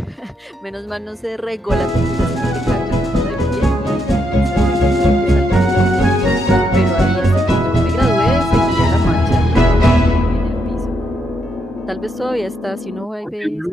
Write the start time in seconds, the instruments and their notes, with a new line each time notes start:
1.69 double bass section E1, cello section E2, trombone section B2 G#3, viola section G#3 G#4, french horn section E4, trumpet G#4, violin section B4 E5, oboe E5, flute section E5, concert bass drum, snare, crash
1.94 double bass section E1, cello section E2, viola section G#3 G#4, violin section B4
2.18 double bass section E1, cello section E2, viola section G#3 G#4, french horn section E4, violin section B4 E5, oboe E5, flute section E5, concert bass drum, snare
2.35 french horn section G#4, oboe G#5, violin section G#5, flute section G#5
2.43 double bass section E1, cello section E2, viola section G#3 G#4, violin section B4
2.50 french horn section F#4, violin section F#5, flute section F#5, oboe F#5
2.65 double bass section E1, cello section E2, trombone section B2 G#3, viola section G#3 G#4, french horn section E4, trumpet G#4, violin section B4, oboe E5, flute section E5, concert bass drum, snare
2.69 violin section E5
2.91 double bass section E1, cello section E2, viola section G#3 G#4, violin section B4, snare
3.03 snare
3.14 double bass section E1, cello section E2, viola section G#3 G#4, french horn section D#4, violin section B4 D#5, oboe D#5, flute section D#5, concert bass drum, snare
3.29 french horn section C#4, oboe C#5, flute section C#5, violin section C#5
3.39 double bass section E1, cello section E2, viola section G#3 G#4, violin section B4, snare
3.45 french horn section B3, flute section B4, violin section B4, oboe B4
3.51 snare
3.61 cello section C#2, double bass section C#2, trombone section C#3 G#3, viola section G#3 G#4, french horn section C#4, trumpet G#4, violin section C#5, flute section C#5, oboe C#5, concert bass drum, snare
3.84 double bass section C#2, cello section C#2, viola section G#3 G#4, french horn section D#4, violin section C#5 D#5, flute section D#5, oboe D#5, snare
3.98 snare
4.09 cello section C#2, double bass section C#2, viola section G#3 G#4, french horn section F4, violin section C#5 F5, flute section F5, oboe F5, concert bass drum, snare
4.32 double bass section C#2, cello section C#2, viola section G#3 G#4, violin section C#5
4.44 snare
4.56 double bass section C#2, cello section C#2, trombone section C#3 G#3, viola section G#3 G#4, trumpet G#4, violin section C#5, concert bass drum, snare
4.81 double bass section C#2, cello section C#2, viola section G#3 G#4, violin section C#5
5.03 double bass section C#2, cello section C#2, viola section G#3 G#4, violin section C#5, concert bass drum
5.26 cello section C#2, double bass section C#2, viola section G#3 G#4, violin section C#5, snare
5.50 double bass section F#1, cello section F#2, trombone section C#3 F#3, viola section A#3 F#4, french horn section F#4, trumpet A#4, violin section C#5, flute section F#5, concert bass drum, snare
5.54 oboe F#5, violin section F#5
5.74 double bass section F#1, cello section F#2, viola section A#3 F#4, violin section C#5
5.99 double bass section F#1, cello section F#2, viola section A#3 F#4, french horn section G#4, violin section C#5 G#5, flute section G#5, concert bass drum, snare
6.03 oboe G#5
6.22 double bass section F#1, cello section F#2, viola section A#3, french horn section A#4, violin section C#5 A#5, flute section A#5, oboe A#5
6.26 viola section F#4
6.46 double bass section F#1, cello section F#2, trombone section C#3 F#3, french horn section F#4, trumpet A#4, violin section C#5, flute section F#5, concert bass drum, snare
6.50 viola section A#3 F#4, oboe F#5, violin section F#5
6.72 double bass section F#1, cello section F#2, viola section A#3 F#4, french horn section E4, violin section C#5, flute section E5, oboe E5, snare
6.77 violin section E5
6.86 snare
6.97 double bass section F#1, cello section F#2, viola section A#3 F#4, french horn section F#4, violin section C#5 F#5, flute section F#5, oboe F#5, concert bass drum, snare
7.14 french horn section C#4, flute section C#5, oboe C#5, violin section C#5
7.23 double bass section F#1, cello section F#2, viola section A#3 F#4, violin section C#5, snare
7.32 french horn section D#4, oboe D#5, flute section D#5, violin section D#5
7.36 snare
7.48 double bass section E1, timpani E2, cello section E2, trombone section B2 G#3, viola section B3 G#4, french horn section E4, trumpet B4, violin section E5, oboe E5, flute section E5, concert bass drum, snare
7.58 timpani E2
7.66 timpani E2
7.74 double bass section E1, timpani E2, cello section E2, viola section B3 G#4, violin section E5, snare
7.81 timpani E2
7.88 timpani E2, snare
7.97 double bass section E1, timpani E2, viola section B3 G#4, violin section G#5, concert bass drum, snare
8.02 cello section E2
8.12 timpani E2
8.20 timpani E2
8.26 double bass section E1, cello section E2, timpani E2, viola section B3 G#4
8.36 timpani E2, snare
8.44 timpani E2
8.51 double bass section E1, timpani E2, cello section E2, trombone section B2 G#3, viola section B3 G#4, trumpet B4, violin section G#5, concert bass drum, snare
8.60 timpani E2
8.69 timpani E2, violin section B5
8.76 double bass section E1, timpani E2, cello section E2, viola section B3 G#4
8.85 timpani E2, violin section A#5
8.93 timpani E2
9.01 double bass section E1, timpani E2, viola section B3 G#4, violin section G#5, concert bass drum
9.06 cello section E2, timpani E2
9.18 timpani E2
9.25 timpani E2
9.29 double bass section E1, cello section E2, timpani E2, viola section B3 G#4, snare
9.42 timpani E2
9.55 double bass section E1, timpani E2, cello section E2, trombone section B2 G#3, viola section B3 G#4, french horn section E4, trumpet B4, violin section E5, flute section E5, oboe E5, concert bass drum, snare, tam-tam
9.81 double bass section E1, timpani E2, cello section E2, viola section B3 G#4, trumpet B4, flute section E5, violin section E5, oboe E5, concert bass drum, snare, crash, tam-tam